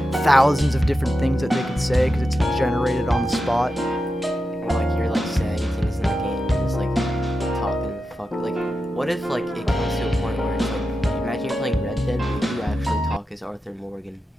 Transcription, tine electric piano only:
0.00 0.13 F#3 medium
0.00 0.13 C#4 medium
0.00 0.14 D#4 medium
0.00 0.15 A#4 loud
0.00 0.60 C5 medium
0.13 0.58 F#3 medium
0.13 0.59 C#4 medium
0.13 0.59 D#4 medium
0.13 0.59 A#4 medium
1.03 2.08 F#3 medium
1.03 2.08 C4 medium
1.03 2.09 E4 medium
1.03 2.09 B4 medium
2.40 3.44 F3 medium
2.40 3.45 C#4 medium
2.40 3.45 D#4 medium
2.40 3.45 A#4 loud
3.76 4.47 F3 medium
3.76 4.47 C#4 medium
3.76 4.48 D#4 medium
3.76 4.48 A#4 medium
4.67 5.72 F3 medium
4.67 5.72 C#4 medium
4.67 5.72 D#4 medium
4.67 5.73 C#5 medium
6.03 6.56 G3 medium
6.03 6.56 C4 medium
6.03 6.56 D#4 medium
6.03 6.57 A#4 medium
6.73 7.25 G3 medium
6.73 7.25 C4 medium
6.73 7.25 D#4 medium
6.73 7.26 F4 medium
7.40 7.86 G3 medium
7.40 7.86 C4 medium
7.40 7.86 D#4 medium
7.40 7.87 A#4 medium
8.31 9.35 F3 medium
8.31 9.36 B3 medium
8.31 9.36 D#4 medium
8.31 9.36 A4 medium
9.67 10.19 G#3 medium
9.67 10.20 C4 medium
9.67 10.20 C#4 medium
9.67 10.20 A#4 loud
10.37 10.89 G#3 medium
10.37 10.89 C4 medium
10.37 10.89 C#4 medium
10.37 10.90 A#4 medium
11.04 12.42 G#3 medium
11.04 12.42 A#3 medium
11.04 12.42 C#4 medium
11.04 12.43 A#4 medium

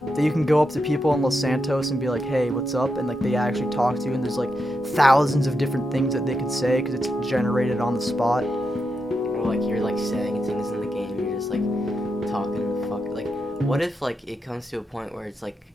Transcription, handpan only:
0.00 0.38 G#3 medium
0.07 0.42 G#4 medium
0.42 0.77 B3 medium
0.78 1.12 F#4 medium
1.12 2.48 C#3 medium
1.12 1.47 C#4 medium
1.46 1.82 G#4 medium
1.81 2.16 C#4 medium
2.16 2.51 G#4 medium
2.50 2.86 C#4 medium
2.86 3.21 G#4 medium
3.21 4.56 G#3 medium
3.21 3.56 B3 medium
3.56 3.91 G#4 medium
3.90 4.25 B3 medium
4.25 4.60 G#4 medium
4.60 4.95 B3 medium
4.94 5.29 F#4 medium
5.29 6.64 C#3 medium
5.29 5.64 C#4 medium
5.64 5.99 G#4 medium
5.98 6.33 C#4 medium
6.33 6.68 G#4 medium
6.67 7.02 C#4 medium
7.01 7.37 G#4 medium
7.36 8.72 G#3 medium
7.36 7.72 B3 medium
7.72 8.07 G#4 medium
8.07 8.42 B3 medium
8.42 8.76 G#4 medium
8.76 9.11 B3 medium
9.11 9.46 F#4 medium
9.45 10.80 G#3 medium
9.45 9.80 B3 medium
9.80 10.15 G#4 medium
10.14 10.49 B3 medium
10.48 10.84 G#4 medium
10.84 11.19 B3 medium
11.18 11.53 F#4 medium
11.53 12.88 G#3 medium
11.53 11.88 B3 medium
11.88 12.06 G#4 medium
12.05 12.22 B3 medium
12.22 12.57 G#4 medium
12.57 12.92 B3 medium
13.26 13.61 G#4 medium
13.60 13.80 C#3 medium
13.60 13.80 C#4 medium

